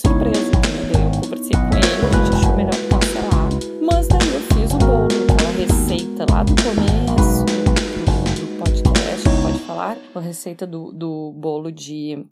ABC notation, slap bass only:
X:1
M:4/4
L:1/16
Q:"Swing 16ths" 1/4=101
K:C#dor
V:1 name="Slap bass" clef=bass
C,,2 z B,,, z2 G,,,2 z2 B,,,2 z C,, F,,, E,,, | F,,,2 z B,,, z2 C,,2 z3 F,,, z2 C,, F,,, | G,,,2 z F,,, z2 D,,2 z2 C,,2 z D,, G,,, A,,, | B,,,2 z B,,, z2 F,,,2 z3 B,,, z2 C,,2 |
z16 |]